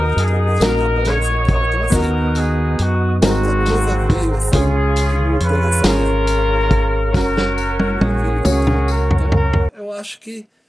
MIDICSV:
0, 0, Header, 1, 6, 480
1, 0, Start_track
1, 0, Key_signature, 6, "major"
1, 0, Tempo, 869565
1, 1060, Time_signature, 6, 3, 24, 8
1, 5349, End_track
2, 0, Start_track
2, 0, Title_t, "Tonewheel organ"
2, 0, Program_c, 0, 16
2, 0, Note_on_c, 0, 70, 65
2, 0, Note_on_c, 0, 75, 62
2, 0, Note_on_c, 0, 78, 60
2, 0, Note_on_c, 0, 87, 73
2, 1041, Note_off_c, 0, 70, 0
2, 1060, Note_on_c, 0, 59, 67
2, 1763, Note_off_c, 0, 87, 0
2, 1764, Note_off_c, 0, 75, 0
2, 1773, Note_off_c, 0, 59, 0
2, 1783, Note_on_c, 0, 82, 72
2, 1786, Note_on_c, 0, 72, 65
2, 1787, Note_on_c, 0, 68, 69
2, 2481, Note_off_c, 0, 78, 0
2, 2494, Note_off_c, 0, 82, 0
2, 2496, Note_off_c, 0, 72, 0
2, 2504, Note_on_c, 0, 77, 64
2, 2504, Note_on_c, 0, 85, 73
2, 2506, Note_on_c, 0, 73, 66
2, 3922, Note_off_c, 0, 68, 0
2, 3928, Note_off_c, 0, 77, 0
2, 3934, Note_on_c, 0, 78, 64
2, 3938, Note_on_c, 0, 70, 67
2, 5349, Note_off_c, 0, 70, 0
2, 5349, Note_off_c, 0, 73, 0
2, 5349, Note_off_c, 0, 78, 0
2, 5349, Note_off_c, 0, 85, 0
2, 5349, End_track
3, 0, Start_track
3, 0, Title_t, "Horn section"
3, 0, Program_c, 1, 61
3, 0, Note_on_c, 1, 63, 70
3, 0, Note_on_c, 1, 70, 91
3, 111, Note_off_c, 1, 70, 0
3, 114, Note_on_c, 1, 68, 85
3, 323, Note_off_c, 1, 63, 0
3, 347, Note_off_c, 1, 68, 0
3, 350, Note_on_c, 1, 70, 94
3, 585, Note_off_c, 1, 70, 0
3, 595, Note_on_c, 1, 73, 97
3, 828, Note_off_c, 1, 73, 0
3, 837, Note_on_c, 1, 73, 91
3, 1053, Note_off_c, 1, 73, 0
3, 1072, Note_on_c, 1, 63, 68
3, 1072, Note_on_c, 1, 66, 71
3, 1075, Note_on_c, 1, 70, 92
3, 1308, Note_off_c, 1, 70, 0
3, 1318, Note_on_c, 1, 68, 87
3, 1549, Note_off_c, 1, 68, 0
3, 1550, Note_off_c, 1, 66, 0
3, 1557, Note_on_c, 1, 66, 82
3, 1698, Note_off_c, 1, 63, 0
3, 1723, Note_off_c, 1, 66, 0
3, 1792, Note_on_c, 1, 60, 67
3, 1793, Note_on_c, 1, 58, 69
3, 1794, Note_on_c, 1, 66, 92
3, 2305, Note_off_c, 1, 66, 0
3, 2484, Note_off_c, 1, 60, 0
3, 2485, Note_off_c, 1, 58, 0
3, 2518, Note_on_c, 1, 65, 69
3, 2519, Note_on_c, 1, 61, 66
3, 2519, Note_on_c, 1, 68, 87
3, 2968, Note_off_c, 1, 68, 0
3, 3000, Note_on_c, 1, 71, 87
3, 3207, Note_off_c, 1, 65, 0
3, 3208, Note_off_c, 1, 61, 0
3, 3229, Note_on_c, 1, 61, 71
3, 3230, Note_off_c, 1, 71, 0
3, 3231, Note_on_c, 1, 65, 75
3, 3234, Note_on_c, 1, 70, 100
3, 3923, Note_off_c, 1, 61, 0
3, 3924, Note_off_c, 1, 65, 0
3, 3947, Note_off_c, 1, 70, 0
3, 3953, Note_on_c, 1, 61, 67
3, 3955, Note_on_c, 1, 66, 71
3, 3955, Note_on_c, 1, 70, 88
3, 4406, Note_off_c, 1, 70, 0
3, 4439, Note_on_c, 1, 68, 81
3, 4645, Note_off_c, 1, 61, 0
3, 4646, Note_off_c, 1, 66, 0
3, 4670, Note_off_c, 1, 68, 0
3, 4678, Note_on_c, 1, 61, 57
3, 4680, Note_on_c, 1, 66, 76
3, 4682, Note_on_c, 1, 58, 58
3, 4690, Note_on_c, 1, 68, 79
3, 4900, Note_off_c, 1, 68, 0
3, 4926, Note_on_c, 1, 70, 85
3, 5153, Note_off_c, 1, 70, 0
3, 5161, Note_on_c, 1, 70, 82
3, 5210, Note_off_c, 1, 66, 0
3, 5349, Note_off_c, 1, 58, 0
3, 5349, Note_off_c, 1, 61, 0
3, 5349, Note_off_c, 1, 70, 0
3, 5349, End_track
4, 0, Start_track
4, 0, Title_t, "Grand piano"
4, 0, Program_c, 2, 0
4, 0, Control_c, 2, 64, 127
4, 0, Note_on_c, 2, 51, 63
4, 0, Note_on_c, 2, 58, 76
4, 0, Note_on_c, 2, 63, 68
4, 0, Note_on_c, 2, 66, 84
4, 56, Note_off_c, 2, 63, 0
4, 61, Note_off_c, 2, 66, 0
4, 319, Note_off_c, 2, 51, 0
4, 327, Note_off_c, 2, 58, 0
4, 327, Note_on_c, 2, 58, 63
4, 339, Note_on_c, 2, 63, 53
4, 350, Note_on_c, 2, 66, 69
4, 769, Note_off_c, 2, 58, 0
4, 775, Note_off_c, 2, 63, 0
4, 780, Note_off_c, 2, 66, 0
4, 1049, Note_on_c, 2, 59, 80
4, 1060, Note_on_c, 2, 63, 73
4, 1063, Note_on_c, 2, 51, 64
4, 1068, Control_c, 2, 64, 0
4, 1070, Note_on_c, 2, 66, 88
4, 1153, Control_c, 2, 64, 127
4, 1490, Note_off_c, 2, 59, 0
4, 1495, Note_off_c, 2, 63, 0
4, 1500, Note_off_c, 2, 66, 0
4, 1760, Note_off_c, 2, 51, 0
4, 1775, Note_on_c, 2, 56, 58
4, 1777, Note_on_c, 2, 60, 56
4, 1784, Note_on_c, 2, 44, 58
4, 1784, Note_on_c, 2, 63, 58
4, 1788, Control_c, 2, 64, 0
4, 1790, Note_on_c, 2, 66, 60
4, 1795, Note_on_c, 2, 70, 67
4, 1892, Control_c, 2, 64, 127
4, 2213, Note_off_c, 2, 56, 0
4, 2214, Note_off_c, 2, 60, 0
4, 2217, Note_off_c, 2, 63, 0
4, 2220, Note_off_c, 2, 66, 0
4, 2223, Note_off_c, 2, 70, 0
4, 2480, Note_off_c, 2, 44, 0
4, 2494, Note_on_c, 2, 61, 80
4, 2500, Note_on_c, 2, 65, 71
4, 2503, Note_on_c, 2, 49, 61
4, 2507, Control_c, 2, 64, 0
4, 2512, Note_on_c, 2, 68, 91
4, 2593, Control_c, 2, 64, 127
4, 2932, Note_off_c, 2, 61, 0
4, 2936, Note_off_c, 2, 65, 0
4, 2941, Note_off_c, 2, 68, 0
4, 3200, Note_off_c, 2, 49, 0
4, 3211, Note_on_c, 2, 61, 63
4, 3220, Note_on_c, 2, 65, 58
4, 3233, Note_on_c, 2, 68, 70
4, 3651, Note_off_c, 2, 61, 0
4, 3655, Note_off_c, 2, 65, 0
4, 3662, Note_off_c, 2, 68, 0
4, 3934, Note_on_c, 2, 61, 78
4, 3945, Note_on_c, 2, 66, 73
4, 3947, Control_c, 2, 64, 0
4, 3956, Note_on_c, 2, 70, 92
4, 4054, Control_c, 2, 64, 127
4, 4372, Note_off_c, 2, 61, 0
4, 4378, Note_off_c, 2, 66, 0
4, 4383, Note_off_c, 2, 70, 0
4, 4655, Note_on_c, 2, 61, 61
4, 4663, Note_on_c, 2, 66, 54
4, 4673, Note_on_c, 2, 73, 70
4, 5093, Note_off_c, 2, 61, 0
4, 5097, Note_off_c, 2, 66, 0
4, 5102, Note_off_c, 2, 73, 0
4, 5349, End_track
5, 0, Start_track
5, 0, Title_t, "Fingered electric bass"
5, 0, Program_c, 3, 33
5, 0, Note_on_c, 3, 39, 99
5, 77, Note_off_c, 3, 39, 0
5, 93, Note_on_c, 3, 42, 91
5, 317, Note_off_c, 3, 42, 0
5, 331, Note_on_c, 3, 34, 83
5, 1034, Note_off_c, 3, 34, 0
5, 1062, Note_on_c, 3, 39, 96
5, 1519, Note_off_c, 3, 39, 0
5, 1543, Note_on_c, 3, 42, 80
5, 1763, Note_off_c, 3, 42, 0
5, 1780, Note_on_c, 3, 32, 101
5, 2478, Note_off_c, 3, 32, 0
5, 2504, Note_on_c, 3, 37, 95
5, 2960, Note_off_c, 3, 37, 0
5, 2985, Note_on_c, 3, 41, 78
5, 3204, Note_off_c, 3, 41, 0
5, 3223, Note_on_c, 3, 32, 85
5, 3944, Note_off_c, 3, 32, 0
5, 3944, Note_on_c, 3, 30, 103
5, 4400, Note_off_c, 3, 30, 0
5, 4421, Note_on_c, 3, 34, 90
5, 4642, Note_off_c, 3, 34, 0
5, 4667, Note_on_c, 3, 37, 89
5, 5349, Note_off_c, 3, 37, 0
5, 5349, End_track
6, 0, Start_track
6, 0, Title_t, "Drums"
6, 98, Note_on_c, 9, 42, 56
6, 153, Note_off_c, 9, 42, 0
6, 337, Note_on_c, 9, 54, 90
6, 342, Note_on_c, 9, 42, 86
6, 344, Note_on_c, 9, 38, 102
6, 393, Note_off_c, 9, 54, 0
6, 397, Note_off_c, 9, 42, 0
6, 399, Note_off_c, 9, 38, 0
6, 578, Note_on_c, 9, 54, 52
6, 581, Note_on_c, 9, 42, 49
6, 587, Note_on_c, 9, 38, 30
6, 634, Note_off_c, 9, 54, 0
6, 636, Note_off_c, 9, 42, 0
6, 642, Note_off_c, 9, 38, 0
6, 820, Note_on_c, 9, 36, 90
6, 821, Note_on_c, 9, 42, 42
6, 875, Note_off_c, 9, 36, 0
6, 876, Note_off_c, 9, 42, 0
6, 1059, Note_on_c, 9, 54, 55
6, 1060, Note_on_c, 9, 42, 83
6, 1061, Note_on_c, 9, 36, 105
6, 1115, Note_off_c, 9, 42, 0
6, 1115, Note_off_c, 9, 54, 0
6, 1116, Note_off_c, 9, 36, 0
6, 1298, Note_on_c, 9, 54, 54
6, 1301, Note_on_c, 9, 42, 57
6, 1353, Note_off_c, 9, 54, 0
6, 1356, Note_off_c, 9, 42, 0
6, 1538, Note_on_c, 9, 42, 59
6, 1594, Note_off_c, 9, 42, 0
6, 1778, Note_on_c, 9, 54, 87
6, 1779, Note_on_c, 9, 42, 96
6, 1781, Note_on_c, 9, 38, 114
6, 1834, Note_off_c, 9, 54, 0
6, 1835, Note_off_c, 9, 42, 0
6, 1836, Note_off_c, 9, 38, 0
6, 2018, Note_on_c, 9, 54, 53
6, 2021, Note_on_c, 9, 42, 50
6, 2027, Note_on_c, 9, 38, 30
6, 2074, Note_off_c, 9, 54, 0
6, 2076, Note_off_c, 9, 42, 0
6, 2082, Note_off_c, 9, 38, 0
6, 2262, Note_on_c, 9, 36, 85
6, 2263, Note_on_c, 9, 42, 41
6, 2318, Note_off_c, 9, 36, 0
6, 2318, Note_off_c, 9, 42, 0
6, 2498, Note_on_c, 9, 54, 59
6, 2500, Note_on_c, 9, 42, 93
6, 2502, Note_on_c, 9, 36, 114
6, 2554, Note_off_c, 9, 54, 0
6, 2555, Note_off_c, 9, 42, 0
6, 2557, Note_off_c, 9, 36, 0
6, 2738, Note_on_c, 9, 54, 55
6, 2741, Note_on_c, 9, 42, 58
6, 2793, Note_off_c, 9, 54, 0
6, 2796, Note_off_c, 9, 42, 0
6, 2983, Note_on_c, 9, 42, 57
6, 3038, Note_off_c, 9, 42, 0
6, 3222, Note_on_c, 9, 42, 88
6, 3223, Note_on_c, 9, 54, 89
6, 3224, Note_on_c, 9, 38, 103
6, 3278, Note_off_c, 9, 42, 0
6, 3278, Note_off_c, 9, 54, 0
6, 3279, Note_off_c, 9, 38, 0
6, 3462, Note_on_c, 9, 42, 47
6, 3463, Note_on_c, 9, 54, 51
6, 3517, Note_off_c, 9, 42, 0
6, 3518, Note_off_c, 9, 54, 0
6, 3702, Note_on_c, 9, 42, 43
6, 3703, Note_on_c, 9, 36, 89
6, 3757, Note_off_c, 9, 42, 0
6, 3758, Note_off_c, 9, 36, 0
6, 3943, Note_on_c, 9, 36, 107
6, 3947, Note_on_c, 9, 54, 55
6, 3949, Note_on_c, 9, 38, 57
6, 3999, Note_off_c, 9, 36, 0
6, 4002, Note_off_c, 9, 54, 0
6, 4004, Note_off_c, 9, 38, 0
6, 4070, Note_on_c, 9, 38, 55
6, 4125, Note_off_c, 9, 38, 0
6, 4183, Note_on_c, 9, 54, 58
6, 4238, Note_off_c, 9, 54, 0
6, 4303, Note_on_c, 9, 48, 58
6, 4358, Note_off_c, 9, 48, 0
6, 4423, Note_on_c, 9, 48, 77
6, 4478, Note_off_c, 9, 48, 0
6, 4664, Note_on_c, 9, 47, 78
6, 4666, Note_on_c, 9, 54, 93
6, 4719, Note_off_c, 9, 47, 0
6, 4721, Note_off_c, 9, 54, 0
6, 4786, Note_on_c, 9, 45, 68
6, 4841, Note_off_c, 9, 45, 0
6, 4902, Note_on_c, 9, 54, 52
6, 4957, Note_off_c, 9, 54, 0
6, 5027, Note_on_c, 9, 43, 78
6, 5082, Note_off_c, 9, 43, 0
6, 5145, Note_on_c, 9, 43, 99
6, 5200, Note_off_c, 9, 43, 0
6, 5263, Note_on_c, 9, 43, 81
6, 5318, Note_off_c, 9, 43, 0
6, 5349, End_track
0, 0, End_of_file